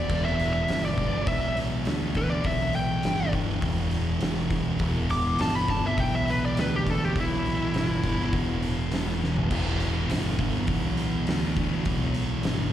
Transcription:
Already playing: distorted electric guitar E3, lead electric guitar D5
0.09 fingered electric bass E1, distorted electric guitar E2 B2 E3, kick, crash
0.25 lead electric guitar E5, snare
0.40 open hi-hat
0.53 lead electric guitar E5
0.68 fingered electric bass G1, snare, open hi-hat
0.85 lead electric guitar D5
0.97 distorted electric guitar E2 B2 E3, kick, open hi-hat
1.27 fingered electric bass B1, lead electric guitar E5, kick, open hi-hat
1.57 snare, open hi-hat
1.85 fingered electric bass D2, snare, open hi-hat
2.15 distorted electric guitar E2 B2 E3, lead electric guitar B4, kick, open hi-hat
2.30 lead electric guitar D5
2.44 fingered electric bass B1, distorted electric guitar E2 B2, lead electric guitar E5, kick, open hi-hat
2.49 distorted electric guitar E3
2.61 snare
2.73 lead electric guitar G5, open hi-hat
3.03 fingered electric bass G1, snare, open hi-hat
3.33 distorted electric guitar E2 B2 E3, kick, open hi-hat
3.49 snare
3.62 fingered electric bass E1, kick, open hi-hat
3.91 open hi-hat
4.21 fingered electric bass E1, snare, open hi-hat
4.50 distorted electric guitar E2 B2 E3, kick, open hi-hat
4.79 fingered electric bass E1, distorted electric guitar E2 B2 E3, kick, open hi-hat
5.10 lead electric guitar D6, open hi-hat
5.39 fingered electric bass G1, lead electric guitar A5, snare, open hi-hat
5.55 lead electric guitar B5
5.68 distorted electric guitar E2 B2 E3, lead electric guitar A5, kick, open hi-hat
5.85 lead electric guitar E5, snare
5.98 fingered electric bass B1, lead electric guitar G5, kick, open hi-hat
6.15 lead electric guitar E5
6.28 lead electric guitar B4, snare, open hi-hat
6.45 lead electric guitar D5
6.57 fingered electric bass D2, lead electric guitar B4, snare, open hi-hat
6.76 lead electric guitar G4
6.86 distorted electric guitar E2 B2 E3, kick, open hi-hat
6.90 lead electric guitar A4
7.05 lead electric guitar G4
7.15 fingered electric bass B1, distorted electric guitar E2 B2 E3, kick, open hi-hat
7.20 lead electric guitar E4
7.33 snare
7.46 open hi-hat
7.74 fingered electric bass G1, snare, open hi-hat
8.03 distorted electric guitar E2 B2 E3, kick, open hi-hat
8.20 snare
8.33 fingered electric bass E1, kick, open hi-hat
8.63 open hi-hat
8.91 fingered electric bass E1, snare, open hi-hat
9.22 distorted electric guitar E2 B2 E3, snare
9.36 floor tom
9.50 fingered electric bass E1, distorted electric guitar E2 B2 E3, kick, crash
9.68 snare
9.80 open hi-hat
10.09 fingered electric bass G1, snare, open hi-hat
10.39 distorted electric guitar E2 B2 E3, kick, open hi-hat
10.55 snare
10.67 fingered electric bass B1, kick, open hi-hat
10.97 snare, open hi-hat
11.27 fingered electric bass D2, snare, open hi-hat
11.56 distorted electric guitar E2 B2 E3, kick, open hi-hat
11.85 fingered electric bass B1, distorted electric guitar E2 B2 E3, kick, open hi-hat
12.02 snare
12.14 open hi-hat
12.43 fingered electric bass G1, snare, open hi-hat

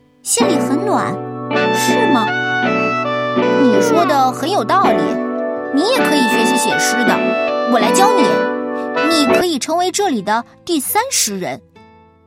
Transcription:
0.40 clean electric guitar B2 F#3 A3 D4, tonewheel organ B2 D4 F#4 A4, upright piano B3 F#4 A4 D5 C#6
1.51 clean electric guitar F#3 A3 D4
1.56 harmonica D5 F#5 A5
1.88 clean electric guitar B2 F#3 A3 D4
2.29 harmonica F#5
2.63 clean electric guitar B2 F#3 A3 D4
2.67 harmonica E5
3.05 harmonica D5
3.36 clean electric guitar B2 F#3 A3 D4
3.42 harmonica B4
3.73 clean electric guitar F#3 A3 D4
4.83 clean electric guitar B2 F#3 A3 D4, upright piano B3 F#4 A4 E5 C#6, tonewheel organ B3 D4 F#4 A4 D5
5.96 clean electric guitar F#3 A3 D4, harmonica D5 F#5 A5
6.31 clean electric guitar B2 F#3 A3 D4
6.72 harmonica F#5
7.07 clean electric guitar B2 F#3 A3 D4
7.12 harmonica E5
7.48 harmonica D5
7.80 clean electric guitar B2 F#3 A3 D4
7.86 harmonica B4
8.18 clean electric guitar F#3 A3 D4
8.96 harmonica B4 E5
9.27 clean electric guitar B2 F#3 A3, upright piano B3 F#4 A4 E5 C#6, tonewheel organ B3 D4 F#4 A4 D5
9.32 clean electric guitar D4, harmonica F#5

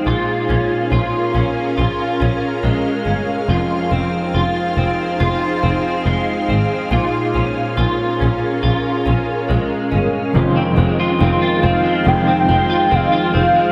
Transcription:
Already playing: clean electric guitar G#3 C4, ambient pad G#4 F5
0.06 double bass A#1, clean electric guitar A#2 F4, ambient pad C#4 A#4
0.49 double bass A#1, clean electric guitar C#4
0.92 double bass A#1, clean electric guitar F4
1.35 double bass A#1, clean electric guitar C#4
1.77 double bass A#1, clean electric guitar F4
2.20 double bass A#1, clean electric guitar C#4
2.63 double bass A#1, clean electric guitar G#3
3.06 double bass G1, clean electric guitar C#4
3.49 double bass F1, clean electric guitar F2 F4, ambient pad D#4 G#4 C5
3.92 double bass F1, clean electric guitar C4
4.34 double bass F1, clean electric guitar F4
4.77 double bass F1, clean electric guitar C4
5.20 double bass F1, clean electric guitar F4
5.63 double bass F1, clean electric guitar C4
6.06 double bass F1, clean electric guitar G#3
6.49 double bass G#1, clean electric guitar C4
6.91 double bass A#1, clean electric guitar A#2 F4, ambient pad C#4 A#4
7.35 double bass A#1, clean electric guitar C#4
7.77 double bass A#1, clean electric guitar F4
8.20 double bass A#1, clean electric guitar C#4
8.63 double bass A#1, clean electric guitar F4
9.06 double bass A#1, clean electric guitar C#4
9.49 double bass A#1, clean electric guitar G#3
9.91 double bass G1, clean electric guitar C#4
10.33 double bass F1, clean electric guitar F2 C3 D#3 G#3 C4, ambient pad D#4 F4 G#4 C5 F5, celesta F4
10.37 clean electric guitar F4
10.56 clean electric guitar C4
10.76 double bass F1, clean electric guitar G#3 C4 F4
10.81 clean electric guitar D#3
11.00 clean electric guitar F4
11.19 double bass F1, clean electric guitar D#3 G#3 C4, celesta A#4
11.23 clean electric guitar C4 F4
11.42 clean electric guitar F4
11.47 celesta D#5
11.62 double bass F1, clean electric guitar G#3 C4 F4, soft synth lead F5
11.84 clean electric guitar G#3
12.05 double bass F1, clean electric guitar F2 C3 D#3 G#3 C4 F4, soft synth lead G5
12.27 clean electric guitar C4
12.48 double bass F1, clean electric guitar G#3 C4 F4
12.53 clean electric guitar D#3
12.70 clean electric guitar F4
12.90 double bass F1, clean electric guitar D#3 G#3 C4
12.94 clean electric guitar C4 F4, soft synth lead F5
13.12 clean electric guitar F4
13.34 double bass F1, clean electric guitar C4 F4
13.38 clean electric guitar D#3 G#3
13.55 clean electric guitar G#3

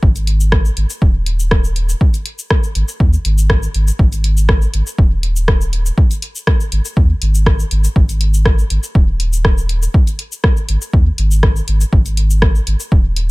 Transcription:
0.03 sub bass G#1, kick
0.16 closed hi-hat, shaker
0.27 closed hi-hat
0.40 shaker
0.52 kick, cross-stick
0.65 shaker
0.77 sub bass G#1, closed hi-hat
0.90 shaker
1.02 sub bass D#1, kick
1.26 closed hi-hat
1.40 shaker
1.51 kick, cross-stick
1.64 shaker
1.76 closed hi-hat
1.89 shaker
2.01 kick
2.14 closed hi-hat, shaker
2.26 closed hi-hat
2.39 shaker
2.50 kick, cross-stick
2.63 shaker
2.75 sub bass G#1, closed hi-hat
2.88 shaker
3.00 sub bass D#2, kick
3.13 shaker
3.25 sub bass G#1, closed hi-hat
3.38 shaker
3.50 kick, cross-stick
3.63 shaker
3.74 sub bass G#1, closed hi-hat
3.88 shaker
3.99 sub bass G#1, kick
4.12 closed hi-hat, shaker
4.24 closed hi-hat
4.37 shaker
4.49 kick, cross-stick
4.62 shaker
4.74 sub bass G#1, closed hi-hat
4.87 shaker
4.98 sub bass D#1, kick
5.23 closed hi-hat
5.36 shaker
5.48 kick, cross-stick
5.61 shaker
5.73 closed hi-hat
5.86 shaker
5.98 kick
6.11 closed hi-hat, shaker
6.22 closed hi-hat
6.36 shaker
6.47 kick, cross-stick
6.60 shaker
6.72 sub bass G#1, closed hi-hat
6.85 shaker
6.97 sub bass D#2, kick
7.22 sub bass G#1, closed hi-hat
7.35 shaker
7.46 kick, cross-stick
7.60 shaker
7.71 sub bass G#1, closed hi-hat
7.84 shaker
7.96 sub bass G#1, kick
8.09 closed hi-hat, shaker
8.21 closed hi-hat
8.34 shaker
8.46 kick, cross-stick
8.59 shaker
8.70 sub bass G#1, closed hi-hat
8.83 shaker
8.95 sub bass D#1, kick
9.20 closed hi-hat
9.33 shaker
9.45 kick, cross-stick
9.58 shaker
9.69 closed hi-hat
9.83 shaker
9.94 kick
10.07 closed hi-hat, shaker
10.19 closed hi-hat
10.32 shaker
10.44 kick, cross-stick
10.57 shaker
10.69 sub bass G#1, closed hi-hat
10.82 shaker
10.93 sub bass D#2, kick
11.18 sub bass G#1, closed hi-hat
11.31 shaker
11.43 kick, cross-stick
11.56 shaker
11.68 sub bass G#1, closed hi-hat
11.81 shaker
11.93 sub bass G#1, kick
12.06 closed hi-hat, shaker
12.17 closed hi-hat
12.30 shaker
12.42 kick, cross-stick
12.55 shaker
12.67 sub bass G#1, closed hi-hat
12.80 shaker
12.92 sub bass D#1, kick
13.16 closed hi-hat

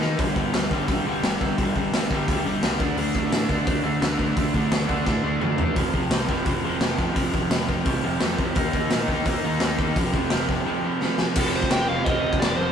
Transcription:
0.00 picked electric bass D#3, overdriven electric guitar D#3 A#3 D#4, snare
0.18 picked electric bass G1, overdriven electric guitar G2 D3 G3, kick, open hi-hat
0.35 picked electric bass G1, overdriven electric guitar G2 D3 G3, kick
0.53 picked electric bass D2, overdriven electric guitar G2 D3 G3, snare, open hi-hat
0.71 picked electric bass G1, overdriven electric guitar G2 D3 G3, kick
0.88 picked electric bass G1, overdriven electric guitar G2 D3 G3, kick, open hi-hat
1.05 picked electric bass G1, overdriven electric guitar G2 D3 G3
1.23 picked electric bass G1, overdriven electric guitar G2 D3 G3, snare, open hi-hat
1.41 picked electric bass G1, overdriven electric guitar G2 D3 G3, kick
1.58 picked electric bass G1, overdriven electric guitar G2 D3 G3, kick, open hi-hat
1.75 picked electric bass G1, overdriven electric guitar G2 D3 G3, kick
1.93 picked electric bass G1, overdriven electric guitar G2 D3 G3, snare, open hi-hat
2.10 picked electric bass G1, overdriven electric guitar G2 D3 G3, kick
2.28 picked electric bass D2, overdriven electric guitar G2 D3 G3, kick, open hi-hat
2.44 picked electric bass G1, overdriven electric guitar G2 D3 G3
2.63 picked electric bass C#2, overdriven electric guitar G2 D3 G3, snare, open hi-hat
2.80 picked electric bass D2, overdriven electric guitar D3 A3 D4, kick
2.96 picked electric bass D2, overdriven electric guitar D3 A3 D4, open hi-hat
3.15 picked electric bass D2, overdriven electric guitar D3 A3 D4, kick
3.30 picked electric bass A2, overdriven electric guitar D3 A3 D4, snare, open hi-hat
3.49 picked electric bass D2, overdriven electric guitar D3 A3 D4, kick
3.66 picked electric bass D2, overdriven electric guitar D3 A3 D4, kick, open hi-hat
3.83 picked electric bass D2, overdriven electric guitar D3 A3 D4
4.01 picked electric bass D2, overdriven electric guitar D3 A3 D4, snare, open hi-hat
4.18 picked electric bass D2, overdriven electric guitar D3 A3 D4, kick
4.36 picked electric bass D2, overdriven electric guitar D3 A3 D4, kick, open hi-hat
4.54 picked electric bass D2, overdriven electric guitar D3 A3 D4, kick
4.72 picked electric bass D2, overdriven electric guitar D3 A3 D4, snare, open hi-hat
4.88 picked electric bass D2, overdriven electric guitar D3 A3 D4, kick
5.06 picked electric bass A2, overdriven electric guitar D3 A3 D4, kick, snare
5.23 picked electric bass D2, overdriven electric guitar D3 A3 D4
5.41 overdriven electric guitar D3 A3 D4, picked electric bass D3, mid tom
5.58 picked electric bass E2, overdriven electric guitar D3 A3 D4, floor tom
5.76 picked electric bass F1, overdriven electric guitar F2 C3 F3, kick, open hi-hat
5.93 picked electric bass F1, overdriven electric guitar F2 C3 F3, kick
6.11 picked electric bass C2, overdriven electric guitar F2 C3 F3, snare, open hi-hat
6.29 picked electric bass F1, overdriven electric guitar F2 C3 F3, kick
6.45 picked electric bass F1, overdriven electric guitar F2 C3 F3, kick, open hi-hat
6.63 picked electric bass F1, overdriven electric guitar F2 C3 F3
6.81 picked electric bass F1, overdriven electric guitar F2 C3 F3, snare, open hi-hat
6.98 picked electric bass F1, overdriven electric guitar F2 C3 F3, kick
7.15 picked electric bass F1, overdriven electric guitar F2 C3 F3, kick, open hi-hat
7.33 picked electric bass F1, overdriven electric guitar F2 C3 F3, kick
7.50 picked electric bass F1, overdriven electric guitar F2 C3 F3, snare, open hi-hat
7.68 picked electric bass F1, overdriven electric guitar F2 C3 F3, kick
7.84 picked electric bass C2, overdriven electric guitar F2 C3 F3, kick, open hi-hat
8.04 picked electric bass F1, overdriven electric guitar F2 C3 F3
8.20 overdriven electric guitar F2 C3 F3, picked electric bass F2, snare, open hi-hat
8.39 picked electric bass F2, overdriven electric guitar F2 C3 F3, kick
8.55 picked electric bass D#2, overdriven electric guitar D#3 A#3 D#4, kick, open hi-hat
8.72 picked electric bass D#2, overdriven electric guitar D#3 A#3 D#4, kick
8.91 picked electric bass A#2, overdriven electric guitar D#3 A#3 D#4, snare, open hi-hat
9.08 picked electric bass D#2, overdriven electric guitar D#3 A#3 D#4, kick
9.25 picked electric bass D#2, overdriven electric guitar D#3 A#3 D#4, kick, open hi-hat
9.44 picked electric bass D#2, overdriven electric guitar D#3 A#3 D#4
9.60 picked electric bass D#2, overdriven electric guitar D#3 A#3 D#4, snare, open hi-hat
9.79 picked electric bass D#2, overdriven electric guitar D#3 A#3 D#4, kick
9.96 picked electric bass F1, overdriven electric guitar F2 C3 F3, kick, open hi-hat
10.13 picked electric bass F1, overdriven electric guitar F2 C3 F3, kick
10.30 picked electric bass F1, overdriven electric guitar F2 C3 F3, snare, open hi-hat
10.48 picked electric bass F1, overdriven electric guitar F2 C3 F3, kick
10.66 overdriven electric guitar F2 C3 F3
10.84 overdriven electric guitar F2 C3 F3
11.01 overdriven electric guitar F2 C3 F3, snare
11.18 overdriven electric guitar F2 C3 F3, snare
11.36 picked electric bass F1, overdriven electric guitar F2 C3 F3, lead electric guitar A4, kick, crash
11.55 lead electric guitar C5
11.63 kick
11.71 picked electric bass F1, overdriven electric guitar F2 C3 F3, lead electric guitar G5, snare, crash
11.89 picked electric bass F1, overdriven electric guitar F2 C3 F3, lead electric guitar F5
12.04 picked electric bass F1, overdriven electric guitar F2 C3, lead electric guitar D#5, kick, crash
12.09 overdriven electric guitar F3
12.24 picked electric bass F1
12.33 kick
12.40 picked electric bass F1, overdriven electric guitar F2 C3 F3, lead electric guitar D5, snare, crash
12.57 picked electric bass F1, overdriven electric guitar F2, lead electric guitar C5
12.61 overdriven electric guitar C3 F3

